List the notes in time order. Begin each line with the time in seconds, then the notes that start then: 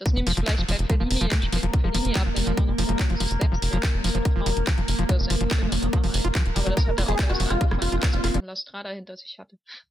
0.06 F3 A#3 A#4, kick, closed hi-hat
0.16 F1
0.27 F1 F3, open hi-hat
0.37 F1 F3, closed hi-hat
0.48 kick, clap, closed hi-hat
0.58 F1 F3
0.69 F1 F3, open hi-hat
0.79 F1, closed hi-hat
0.90 F3, kick, closed hi-hat
1.00 F1 F3
1.11 F1, open hi-hat
1.21 F1 F3, closed hi-hat
1.32 F3, kick, clap, closed hi-hat
1.42 F1, closed hi-hat
1.52 F1 F3, open hi-hat
1.63 F1 F3, closed hi-hat
1.73 kick, closed hi-hat
1.84 F1 F3
1.94 F1 F3, open hi-hat
2.05 F1, closed hi-hat
2.15 F3, kick, clap, closed hi-hat
2.26 F1 F3
2.36 F1, open hi-hat
2.47 F1 F3, closed hi-hat
2.57 F3, kick, closed hi-hat
2.68 F1
2.78 F1 F3, open hi-hat
2.89 F1 F3, closed hi-hat
2.99 kick, clap, closed hi-hat
3.10 F1 F3, closed hi-hat
3.20 F1 F3, open hi-hat
3.31 F1, closed hi-hat
3.41 F3, kick, closed hi-hat
3.52 F1 F3
3.62 F1, open hi-hat
3.73 F1 F3, closed hi-hat
3.83 F3, kick, clap, closed hi-hat
3.94 F1
4.04 F1 F3, open hi-hat
4.15 F1 F3, closed hi-hat
4.25 kick, closed hi-hat
4.36 F1 F3
4.46 F1 F3, open hi-hat
4.57 F1, closed hi-hat
4.67 F3, kick, clap, closed hi-hat
4.78 F1 F3, closed hi-hat
4.88 F1, open hi-hat
4.99 F1 F3, closed hi-hat
5.09 F3, kick, closed hi-hat
5.20 F1
5.30 F1 F3, open hi-hat
5.41 F1 F3, closed hi-hat
5.51 kick, clap, closed hi-hat
5.62 F1 F3
5.72 F1 F3, open hi-hat
5.83 F1, closed hi-hat
5.93 F3, kick, closed hi-hat
6.04 F1 F3, open hi-hat
6.14 F1, open hi-hat
6.25 F1 F4, closed hi-hat
6.35 F3, kick, clap, closed hi-hat
6.46 D#1, closed hi-hat
6.56 F1 F3, open hi-hat
6.66 F1 F#3, closed hi-hat
6.77 F3 C4 A#4, kick, cross-stick, closed hi-hat
6.88 F1
6.98 F1 F4, cross-stick, open hi-hat
7.08 F1 F3 G#4, closed hi-hat
7.19 kick, clap, closed hi-hat
7.29 F1 F4 F#4, cross-stick
7.40 F1 F3, open hi-hat
7.50 F1 F4, cross-stick, closed hi-hat
7.61 F4, kick, closed hi-hat
7.71 F1 F3, cross-stick
7.82 F1 F4, open hi-hat
7.92 F1 F4, closed hi-hat
8.03 F3, kick, cross-stick, clap, closed hi-hat
8.13 F1 F4, closed hi-hat
8.24 F1 F4, cross-stick, open hi-hat
8.34 F1 F3, closed hi-hat